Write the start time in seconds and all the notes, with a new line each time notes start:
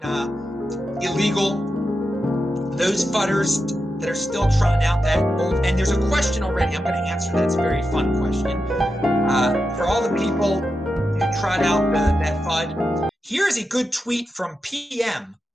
0.04 C#2 C#3 A#3
0.08 F4
0.60 G#4
0.70 A#4
0.79 C5
0.88 C#5
0.97 F5
1.05 G#5
1.11 D#2 D#3 G#3
1.16 C#4
1.73 G#3 A#3 D#4
1.87 G#4
2.01 A#4
2.13 C5
2.22 C#2 C#3 F3 A#3
2.96 F3 G#3 C4
3.28 D#2 D#3
3.35 G#3
3.39 C#4
4.05 C5
4.30 A#4
4.42 G#1 G5
4.66 F5
5.03 D#5
5.14 G2 F3 A#3 D#4 G4 C#5
5.39 C5
5.51 C2 A#4
5.87 G#3 A#3 E4 G4
6.24 C5
6.49 A#4
6.60 F2 G5
6.85 F5
7.33 F3 A#3 D#4 G4 D#5
7.58 F5
7.70 B1
7.92 D#3 G#3 C#4 F#4
8.45 C#5
8.70 B4
8.79 A#1 G5
9.02 D#3 G#3 C#4 F4 F5
9.40 D#5
9.54 C#5
9.78 C5
9.88 D#2 A#4
10.10 G3 A#3 C#4 E4
10.63 C5
10.86 A#4
10.96 G#1
11.21 G5
11.57 D#3 G#3 C#4 G4 F5
11.71 D#5
11.94 G#5
12.06 D#2
12.76 F3 A#3 D#4 G#4 F5
13.03 G5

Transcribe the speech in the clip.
uh, illegal, those fudders that are still trotting out that old, and there's a question already. I'm going to answer that. It's a very fun question. Uh, for all the people who trot out the that FUD, here's a good tweet from PM.